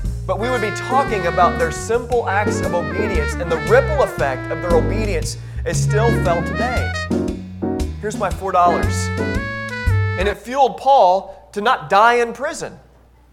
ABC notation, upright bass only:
X:1
M:4/4
L:1/8
Q:"Swing" 1/4=116
K:Gm
V:1 name="Upright bass" clef=bass
B,,,4 D,,2- (3D,, ^F,, D,, | G,,2 F,,2 D,,2 C,, z | B,,,2 _A,,,2 B,,,2 ^C,,2 | E,,2 F,,2 _G,,2 E,,2 |
=E,,2 ^F,,2 A,,2 G,, z |]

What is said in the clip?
but we would be talking about their simple acts of obedience, and the ripple effect of their obedience is still felt today. Here's my $4. And it fueled Paul to not die in prison.